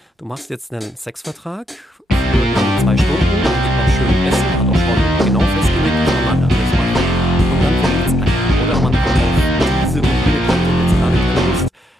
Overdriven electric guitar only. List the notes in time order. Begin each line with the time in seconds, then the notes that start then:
2.11 C3 G3 C4
2.32 A#3 F4 A#4
2.55 G3 D4 G4
2.77 C3 G3
2.98 F#3 C#4 F#4
3.19 F3 C4 F4
3.42 C3 G3 C4
4.08 F#3 C#4 F#4
4.30 C3 G3 C4
4.53 C3 G3
4.73 F3 C4 F4
4.96 D#3 A#3 D#4
5.18 C3 G3
5.40 G3 D4 G4
5.62 F2 C3 F3
5.83 D#3 A#3 D#4
6.06 C3 G3 C4
6.29 F2 C3
6.50 B2 F#3 B3
6.72 A#2 F3 A#3
6.94 F2 C3 F3
7.61 B2 F#3 B3
7.82 F2 C3 F3
8.05 F2 C3
8.26 A#2 F3 A#3
8.49 G#2 D#3 G#3
8.72 F2 C3
8.93 C3 G3 C4
9.15 F2 C3 F3
9.36 D#3 A#3 D#4
9.59 C3 G3 C4
9.82 F2 C3
10.03 B2 F#3 B3
10.26 A#2 F3 A#3
10.49 F2 C3 F3
11.14 B2 F#3 B3
11.36 F2 C3 F3
11.59 F2 C3